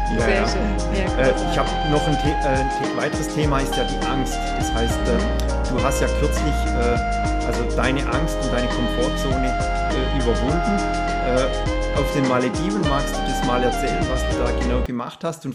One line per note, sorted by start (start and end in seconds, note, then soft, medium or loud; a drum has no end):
0.00 0.36 F1 loud
0.00 0.14 F3 medium
0.00 3.39 F3 medium
0.00 0.15 G#3 medium
0.00 0.16 C4 medium
0.00 0.16 D#4 medium
0.00 1.03 D#4 medium
0.00 0.17 G#4 loud
0.00 3.39 G#4 medium
0.00 0.16 G#5 loud
0.06 shaker soft
0.17 0.74 F3 medium
0.17 0.74 G#3 medium
0.17 0.75 C4 medium
0.17 0.75 D#4 medium
0.17 0.75 G#4 loud
0.17 0.46 C5 medium
0.17 0.75 F5 medium
0.17 kick loud
0.17 shaker loud
0.35 1.03 G#1 loud
0.35 closed hi-hat medium
0.35 shaker soft
0.48 0.75 D#4 medium
0.48 cross-stick loud
0.48 closed hi-hat medium
0.48 shaker medium
0.77 1.03 F3 medium
0.77 1.04 G#3 medium
0.77 1.04 C4 medium
0.77 1.05 D#4 medium
0.77 1.05 G#4 medium
0.77 shaker medium
0.95 closed hi-hat medium
0.95 shaker medium
1.05 2.65 F1 loud
1.05 2.50 F3 loud
1.05 2.51 G#3 medium
1.05 2.51 C4 medium
1.05 1.35 D#4 medium
1.05 3.40 F4 medium
1.05 2.28 G5 loud
1.05 kick loud
1.05 closed hi-hat medium
1.05 shaker medium
1.09 2.52 D#4 medium
1.09 2.53 G#4 loud
1.24 shaker medium
1.36 1.63 D#4 loud
1.36 shaker medium
1.52 closed hi-hat medium
1.52 shaker soft
1.66 cross-stick loud
1.66 closed hi-hat medium
1.66 shaker medium
1.95 2.22 C5 medium
1.95 shaker medium
2.12 closed hi-hat medium
2.12 shaker soft
2.25 2.52 D#4 medium
2.25 2.87 G#5 loud
2.25 kick loud
2.25 closed hi-hat medium
2.25 shaker medium
2.41 shaker soft
2.53 3.09 F3 medium
2.53 3.10 G#3 medium
2.53 3.10 C4 medium
2.53 3.11 D#4 medium
2.53 3.11 G#4 medium
2.53 kick loud
2.53 shaker medium
2.70 closed hi-hat medium
2.70 shaker medium
2.84 3.12 D#4 medium
2.84 3.29 D#5 medium
2.84 cross-stick loud
2.84 closed hi-hat medium
2.84 shaker medium
3.00 shaker medium
3.12 3.39 F3 medium
3.12 3.39 G#3 medium
3.12 3.39 C4 medium
3.12 3.40 D#4 loud
3.12 3.40 D#4 medium
3.12 3.40 G#4 medium
3.12 kick medium
3.12 shaker medium
3.28 closed hi-hat medium
3.28 shaker medium
3.40 4.62 D#1 loud
3.40 5.76 D#3 medium
3.40 4.85 G3 loud
3.40 4.86 A#3 medium
3.40 4.87 C#4 medium
3.40 5.76 C#4 medium
3.40 5.76 G4 medium
3.40 kick loud
3.40 closed hi-hat medium
3.40 shaker medium
3.44 4.87 D#4 medium
3.44 4.88 A#4 loud
3.59 shaker medium
3.72 3.99 C#5 medium
3.72 4.00 G5 loud
3.72 shaker medium
3.88 closed hi-hat medium
3.88 shaker medium
4.01 4.28 D#4 medium
4.01 4.33 G5 loud
4.01 cross-stick loud
4.01 closed hi-hat medium
4.01 shaker medium
4.32 4.64 F5 loud
4.32 shaker medium
4.46 closed hi-hat medium
4.46 shaker soft
4.60 5.66 A#1 medium
4.60 4.88 D#4 medium
4.60 4.92 G5 loud
4.60 kick loud
4.60 closed hi-hat medium
4.60 shaker medium
4.77 shaker soft
4.89 5.45 G3 medium
4.89 5.45 A#3 medium
4.89 5.45 C#4 medium
4.89 5.17 D#4 loud
4.89 5.46 D#4 medium
4.89 5.46 A#4 loud
4.89 5.49 D#5 medium
4.89 kick loud
4.89 shaker medium
5.05 closed hi-hat medium
5.05 shaker soft
5.19 cross-stick medium
5.19 closed hi-hat medium
5.19 shaker medium
5.48 5.74 G3 medium
5.48 5.74 A#3 medium
5.48 5.75 C#4 medium
5.48 5.75 D#4 medium
5.48 5.76 A#4 medium
5.48 5.75 C#5 medium
5.48 shaker loud
5.64 5.75 D#1 medium
5.64 closed hi-hat medium
5.64 shaker medium
5.76 6.91 A#1 loud
5.76 7.21 G#3 loud
5.76 8.11 G#3 medium
5.76 8.11 A#3 medium
5.76 7.21 C4 medium
5.76 6.05 D#4 medium
5.76 12.80 D#4 medium
5.76 7.22 D#4 medium
5.76 6.39 C5 loud
5.76 kick loud
5.76 closed hi-hat medium
5.76 shaker medium
5.80 7.23 F4 medium
5.80 7.24 A#4 loud
5.95 shaker medium
6.07 shaker medium
6.23 closed hi-hat medium
6.23 shaker soft
6.37 6.65 D#4 medium
6.37 6.65 F5 loud
6.37 cross-stick loud
6.37 closed hi-hat medium
6.37 shaker medium
6.66 6.93 D#4 loud
6.66 7.80 F5 loud
6.66 shaker medium
6.82 closed hi-hat medium
6.82 shaker medium
6.96 7.24 G#1 medium
6.96 kick loud
6.96 closed hi-hat medium
6.96 shaker medium
7.12 shaker soft
7.23 8.08 G#1 medium
7.23 7.80 G#3 medium
7.23 7.80 C4 medium
7.23 7.53 D#4 loud
7.23 7.80 D#4 medium
7.23 7.81 F4 medium
7.23 7.81 A#4 medium
7.23 kick loud
7.23 shaker medium
7.40 closed hi-hat medium
7.40 shaker soft
7.53 7.71 A#4 medium
7.53 cross-stick medium
7.53 closed hi-hat medium
7.53 shaker medium
7.70 shaker medium
7.82 8.09 G#3 medium
7.82 8.10 C4 medium
7.82 8.00 D#4 medium
7.82 8.10 D#4 medium
7.82 8.10 F4 medium
7.82 8.11 A#4 medium
7.82 kick medium
7.82 shaker medium
7.99 closed hi-hat medium
7.99 shaker medium
8.10 9.77 F1 loud
8.10 9.56 F3 medium
8.10 12.80 F3 medium
8.10 9.56 G#3 medium
8.10 9.57 C4 medium
8.10 8.40 D#4 medium
8.10 12.79 G#4 medium
8.10 9.33 D#5 loud
8.10 kick loud
8.10 closed hi-hat medium
8.10 shaker medium
8.15 9.58 D#4 medium
8.15 9.58 G#4 loud
8.29 shaker medium
8.43 shaker medium
8.58 closed hi-hat medium
8.58 shaker soft
8.70 9.00 D#4 medium
8.70 cross-stick loud
8.70 closed hi-hat medium
8.70 shaker medium
9.01 9.28 D#4 loud
9.01 shaker loud
9.16 closed hi-hat medium
9.16 shaker medium
9.31 9.92 F5 loud
9.31 kick loud
9.31 closed hi-hat medium
9.31 shaker medium
9.47 shaker soft
9.59 10.15 F3 medium
9.59 10.16 G#3 medium
9.59 10.16 C4 medium
9.59 10.16 D#4 medium
9.59 10.17 G#4 loud
9.59 9.87 C5 medium
9.59 kick loud
9.59 shaker loud
9.75 10.44 G#1 loud
9.75 closed hi-hat medium
9.75 shaker soft
9.90 10.16 D#4 medium
9.90 10.19 D#5 loud
9.90 cross-stick loud
9.90 closed hi-hat medium
9.90 shaker medium
10.18 10.45 F3 medium
10.18 10.45 G#3 medium
10.18 10.45 C4 medium
10.18 10.46 D#4 medium
10.18 10.46 G#4 medium
10.18 10.50 D#5 loud
10.18 shaker medium
10.35 closed hi-hat medium
10.35 shaker medium
10.46 12.06 F1 loud
10.46 11.91 F3 loud
10.46 11.92 G#3 medium
10.46 11.92 C4 medium
10.46 10.76 D#4 medium
10.46 11.38 F5 loud
10.46 kick loud
10.46 closed hi-hat medium
10.46 shaker medium
10.51 11.93 D#4 medium
10.51 11.94 G#4 loud
10.65 shaker medium
10.78 11.05 D#4 loud
10.78 shaker medium
10.94 closed hi-hat medium
10.94 shaker soft
11.07 cross-stick medium
11.07 closed hi-hat medium
11.07 shaker medium
11.36 11.63 C5 medium
11.36 11.66 D#5 loud
11.36 shaker medium
11.53 closed hi-hat medium
11.53 shaker soft
11.66 11.93 D#4 medium
11.66 11.94 C5 loud
11.66 kick loud
11.66 closed hi-hat medium
11.66 shaker medium
11.82 shaker soft
11.95 12.51 F3 medium
11.95 12.51 G#3 medium
11.95 12.51 C4 medium
11.95 12.52 D#4 medium
11.95 12.52 G#4 loud
11.95 12.51 C5 medium
11.95 kick loud
11.95 shaker medium
12.11 closed hi-hat medium
12.11 shaker soft
12.23 12.53 D#4 medium
12.23 cross-stick medium
12.23 closed hi-hat medium
12.23 shaker medium
12.41 shaker medium
12.53 12.80 F3 medium
12.53 12.80 G#3 medium
12.53 12.81 C4 medium
12.53 12.81 D#4 loud
12.53 12.81 D#4 medium
12.53 12.81 G#4 medium
12.53 kick medium
12.53 shaker medium
12.70 closed hi-hat medium
12.70 shaker medium
12.81 14.03 D#1 loud
12.81 14.86 D#3 medium
12.81 14.26 G3 loud
12.81 14.27 A#3 medium
12.81 14.86 C#4 medium
12.81 14.28 C#4 medium
12.81 14.86 G4 medium
12.81 kick loud
12.81 closed hi-hat medium
12.81 shaker medium
12.85 14.29 D#4 medium
12.85 14.29 A#4 loud
12.85 13.16 D#5 loud
12.99 shaker soft
13.13 13.40 C#5 medium
13.13 13.75 G5 loud
13.13 shaker medium
13.28 closed hi-hat medium
13.28 shaker medium
13.42 13.69 D#4 medium
13.42 cross-stick medium
13.42 closed hi-hat medium
13.42 shaker medium
13.72 14.05 F5 loud
13.72 shaker medium
13.87 closed hi-hat medium
13.87 shaker soft
14.01 14.86 A#1 medium
14.01 14.29 D#4 medium
14.01 14.34 D#5 loud
14.01 kick loud
14.01 closed hi-hat medium
14.01 shaker medium
14.16 shaker soft
14.29 14.85 G3 medium
14.29 14.86 A#3 medium
14.29 14.86 C#4 medium
14.29 14.58 D#4 loud
14.29 14.86 D#4 medium
14.29 14.86 A#4 loud
14.29 14.86 C#5 medium
14.29 kick loud
14.29 shaker medium
14.45 closed hi-hat medium
14.45 shaker soft
14.60 cross-stick medium
14.60 closed hi-hat medium
14.60 shaker medium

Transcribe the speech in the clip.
Ja, Sehr ja. schön. Ja, äh, ich habe noch ein The äh, The weiteres Thema, ist ja die Angst. Das heißt, äh, mhm. äh, du hast ja kürzlich äh, also deine Angst und deine Komfortzone äh, überwunden. auf den Malediven magst du das mal erzählen, was du da genau gemacht hast und